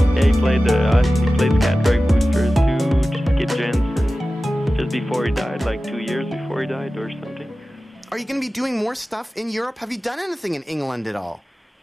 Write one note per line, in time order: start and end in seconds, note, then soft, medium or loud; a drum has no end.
0.00 0.21 D2 loud
0.00 0.22 F#3 medium
0.00 0.20 A3 medium
0.00 0.65 B3 medium
0.00 1.16 D4 medium
0.00 2.52 A4 medium
0.00 0.65 B4 medium
0.00 0.92 D5 loud
0.00 2.52 F#5 medium
0.00 2.52 D6 medium
0.22 0.89 D2 loud
0.22 1.14 A3 loud
0.22 kick medium
0.22 closed hi-hat medium
0.34 closed hi-hat soft
0.45 0.91 F#3 medium
0.45 0.68 E5 medium
0.69 1.86 D3 medium
0.69 0.88 A3 medium
0.69 0.87 A4 loud
0.69 1.58 F#5 loud
0.69 closed hi-hat medium
0.92 1.40 D2 loud
0.92 2.09 F#3 medium
0.92 1.37 B3 medium
0.92 1.36 B4 medium
0.92 kick loud
1.04 snare medium
1.15 2.08 A3 medium
1.15 closed hi-hat medium
1.27 cross-stick medium
1.39 1.50 A2 loud
1.39 1.58 A3 medium
1.39 1.85 D4 medium
1.39 1.58 A4 medium
1.39 cross-stick medium
1.39 closed hi-hat medium
1.51 1.76 F#2 loud
1.51 kick medium
1.62 2.56 D5 loud
1.62 1.85 E5 medium
1.62 snare loud
1.62 clap medium
1.62 closed hi-hat medium
1.74 1.85 A2 loud
1.86 2.08 D2 loud
1.86 2.05 B3 medium
1.86 2.56 D4 medium
1.86 2.04 B4 medium
1.86 2.08 D5 medium
1.86 kick loud
1.86 snare medium
1.86 clap medium
1.86 closed hi-hat medium
2.09 2.54 D2 loud
2.09 2.56 A3 medium
2.09 2.28 C#4 medium
2.09 2.28 C#5 medium
2.09 kick medium
2.09 closed hi-hat soft
2.21 closed hi-hat medium
2.33 2.56 F#3 medium
2.33 2.52 D4 medium
2.33 2.51 D5 medium
2.33 open hi-hat medium
2.56 3.73 C#3 medium
2.56 6.27 C#3 medium
2.56 6.27 E3 medium
2.56 6.27 E4 medium
2.56 2.75 E4 medium
2.56 2.75 E5 loud
2.56 3.46 G#5 loud
2.56 kick loud
2.56 closed hi-hat medium
2.80 3.97 E3 medium
2.80 3.24 C#4 medium
2.80 3.24 C#5 medium
2.80 closed hi-hat medium
2.91 kick loud
3.03 closed hi-hat medium
3.15 cross-stick medium
3.26 3.72 C#4 medium
3.26 3.45 C#4 medium
3.26 3.45 C#5 medium
3.26 kick loud
3.50 3.69 B3 medium
3.50 3.68 B4 medium
3.50 4.67 C#5 loud
3.50 snare loud
3.50 clap medium
3.50 closed hi-hat medium
3.73 4.40 A3 medium
3.73 4.90 C#4 medium
3.73 4.40 A4 medium
3.73 kick loud
3.73 closed hi-hat medium
3.97 kick medium
3.97 closed hi-hat medium
4.08 closed hi-hat soft
4.20 4.66 E3 medium
4.20 4.42 F#5 medium
4.44 5.61 C#3 medium
4.44 4.63 G#3 medium
4.44 4.62 G#4 loud
4.44 5.33 G#5 loud
4.44 closed hi-hat medium
4.67 5.84 E3 medium
4.67 5.12 A3 medium
4.67 5.11 A4 medium
4.67 kick medium
4.90 5.83 G#3 medium
4.90 closed hi-hat medium
5.14 5.33 G#3 medium
5.14 5.60 C#4 loud
5.14 5.32 G#4 medium
5.14 closed hi-hat medium
5.26 kick medium
5.37 5.56 F#3 medium
5.37 5.56 F#4 medium
5.37 6.31 C#5 loud
5.37 5.60 F#5 medium
5.37 snare loud
5.37 clap medium
5.37 closed hi-hat medium
5.61 6.05 G#3 medium
5.61 6.31 C#4 medium
5.61 6.05 G#4 medium
5.61 5.83 E5 medium
5.61 kick loud
5.61 snare medium
5.61 clap medium
5.61 closed hi-hat medium
5.84 6.31 G#3 medium
5.84 6.07 D5 medium
5.84 closed hi-hat medium
6.08 6.31 E3 medium
6.08 6.27 G#3 medium
6.08 6.26 G#4 medium
6.08 6.30 C#5 medium
6.08 closed hi-hat medium
6.31 10.02 D2 medium
6.31 10.02 A2 medium
6.31 7.49 D3 medium
6.31 10.02 F#3 medium
6.31 6.50 E4 medium
6.31 6.50 E5 medium
6.31 7.21 F#5 loud
6.55 7.72 F#3 medium
6.55 6.99 D4 medium
6.55 6.99 D5 medium
6.78 7.71 A3 medium
7.02 7.47 D4 medium
7.02 7.20 D4 medium
7.02 7.20 D5 medium
7.25 7.44 C#4 medium
7.25 7.44 C#5 medium
7.25 8.42 D5 loud
7.48 8.15 B3 medium
7.48 8.66 D4 medium
7.48 8.15 B4 medium
7.72 8.64 A3 medium
7.95 8.41 F#3 medium
7.95 8.18 E5 medium
8.19 9.36 D3 medium
8.19 8.38 A3 medium
8.19 8.37 A4 loud
8.19 9.08 F#5 loud
8.42 9.59 F#3 medium
8.42 8.87 B3 medium
8.42 8.86 B4 medium
8.65 9.58 A3 medium
8.89 9.08 A3 medium
8.89 9.35 D4 medium
8.89 9.07 A4 medium
9.12 10.06 D5 loud
9.12 9.35 E5 medium
9.36 9.55 B3 medium
9.36 10.06 D4 medium
9.36 9.54 B4 medium
9.36 9.58 D5 medium
9.59 10.06 A3 medium
9.59 9.78 C#4 medium
9.59 9.78 C#5 medium
9.83 10.06 F#3 medium
9.83 10.02 D4 medium
9.83 10.01 D5 medium